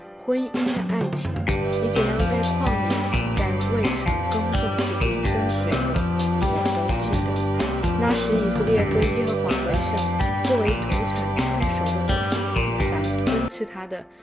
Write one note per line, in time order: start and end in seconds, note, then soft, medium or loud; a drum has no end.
0.54 snare medium
0.66 snare medium
0.76 high tom medium
0.89 high tom medium
1.01 mid tom medium
1.13 mid tom medium
1.25 floor tom medium
1.36 floor tom loud
1.47 1.92 G1 medium
1.47 1.94 G2 loud
1.47 13.48 D4 medium
1.47 13.48 G4 medium
1.47 13.48 B4 medium
1.47 13.48 D5 medium
1.47 kick loud
1.47 closed hi-hat medium
1.72 closed hi-hat medium
1.95 2.17 C2 medium
1.95 2.18 C3 medium
1.95 snare loud
1.95 closed hi-hat medium
2.07 high conga medium
2.17 2.63 F2 medium
2.17 2.66 F3 medium
2.17 kick medium
2.17 closed hi-hat medium
2.17 high conga medium
2.17 low conga medium
2.43 closed hi-hat medium
2.66 3.10 G2 medium
2.66 3.12 G3 medium
2.66 kick loud
2.66 closed hi-hat medium
2.66 high conga medium
2.90 snare loud
2.90 closed hi-hat medium
3.02 snare soft
3.13 3.36 A#1 medium
3.13 3.36 A#2 loud
3.13 kick loud
3.13 closed hi-hat medium
3.13 low conga medium
3.25 high conga medium
3.37 3.81 G1 medium
3.37 3.83 G2 medium
3.37 kick loud
3.37 closed hi-hat medium
3.61 closed hi-hat medium
3.84 4.06 C2 medium
3.84 4.06 C3 medium
3.84 snare loud
3.84 closed hi-hat medium
3.94 high conga medium
4.06 4.51 F2 medium
4.06 4.53 F3 loud
4.06 kick medium
4.06 closed hi-hat medium
4.06 high conga medium
4.06 low conga medium
4.31 closed hi-hat medium
4.54 4.98 G2 medium
4.54 5.00 G3 loud
4.54 kick loud
4.54 closed hi-hat medium
4.54 high conga medium
4.78 snare loud
4.78 closed hi-hat medium
5.00 5.23 A#1 medium
5.00 5.24 A#2 medium
5.00 kick loud
5.00 closed hi-hat medium
5.00 low conga medium
5.12 high conga medium
5.25 5.69 G1 medium
5.25 5.71 G2 loud
5.25 kick medium
5.25 closed hi-hat medium
5.49 closed hi-hat medium
5.71 5.95 C2 medium
5.71 5.94 C3 loud
5.71 snare loud
5.71 closed hi-hat medium
5.83 high conga medium
5.94 6.40 F2 medium
5.94 6.41 F3 loud
5.94 kick loud
5.94 closed hi-hat medium
5.94 high conga medium
5.94 low conga medium
6.19 closed hi-hat medium
6.42 6.87 G2 medium
6.42 6.89 G3 loud
6.42 kick loud
6.42 closed hi-hat medium
6.42 high conga medium
6.54 snare soft
6.65 snare loud
6.65 closed hi-hat medium
6.89 7.12 A#1 medium
6.89 7.12 A#2 medium
6.89 kick loud
6.89 closed hi-hat medium
6.89 low conga medium
7.02 high conga medium
7.12 7.57 G1 medium
7.12 7.59 G2 loud
7.12 kick medium
7.12 closed hi-hat medium
7.25 low conga medium
7.36 closed hi-hat medium
7.59 7.82 C2 medium
7.59 7.83 C3 loud
7.59 snare loud
7.59 closed hi-hat medium
7.59 high conga medium
7.73 high conga medium
7.83 8.06 F2 medium
7.83 8.06 F3 loud
7.83 kick medium
7.83 closed hi-hat medium
7.83 high conga medium
7.83 low conga medium
8.07 8.74 A#1 medium
8.07 8.78 A#2 loud
8.07 snare medium
8.32 high tom medium
8.32 high conga medium
8.56 mid tom medium
8.67 mid tom medium
8.77 9.00 G1 medium
8.77 9.01 G2 loud
8.77 floor tom medium
8.77 low conga medium
8.89 floor tom medium
8.89 high conga medium
9.02 9.46 G1 medium
9.02 9.48 G2 loud
9.02 kick loud
9.02 closed hi-hat medium
9.27 closed hi-hat medium
9.49 9.71 C2 medium
9.49 9.73 C3 loud
9.49 snare loud
9.49 closed hi-hat medium
9.62 high conga medium
9.73 10.17 F2 medium
9.73 10.19 F3 loud
9.73 kick medium
9.73 snare soft
9.73 closed hi-hat medium
9.73 high conga medium
9.73 low conga medium
9.97 closed hi-hat medium
10.20 10.64 G2 medium
10.20 10.66 G3 loud
10.20 kick loud
10.20 closed hi-hat medium
10.20 high conga medium
10.44 snare loud
10.44 closed hi-hat medium
10.67 10.90 A#1 medium
10.67 10.90 A#2 loud
10.67 kick loud
10.67 closed hi-hat medium
10.67 low conga medium
10.80 high conga medium
10.90 11.36 G1 medium
10.90 11.37 G2 loud
10.90 kick loud
10.90 closed hi-hat medium
11.15 closed hi-hat medium
11.37 11.60 C2 medium
11.37 11.60 C3 loud
11.37 snare loud
11.37 closed hi-hat medium
11.50 high conga medium
11.61 12.06 F2 medium
11.61 12.08 F3 loud
11.61 kick loud
11.61 closed hi-hat medium
11.61 high conga medium
11.61 low conga medium
11.86 closed hi-hat medium
12.09 12.53 G2 medium
12.09 12.56 G3 loud
12.09 kick loud
12.09 closed hi-hat medium
12.09 high conga medium
12.22 snare soft
12.32 snare loud
12.32 closed hi-hat medium
12.56 12.78 A#1 medium
12.56 12.79 A#2 loud
12.56 kick loud
12.56 closed hi-hat medium
12.56 low conga medium
12.68 high conga medium
12.80 13.24 G1 medium
12.80 13.26 G2 loud
12.80 kick medium
12.80 closed hi-hat medium
13.04 closed hi-hat medium
13.27 13.48 C2 medium
13.27 13.48 C3 loud
13.27 snare loud
13.27 closed hi-hat medium
13.37 high conga medium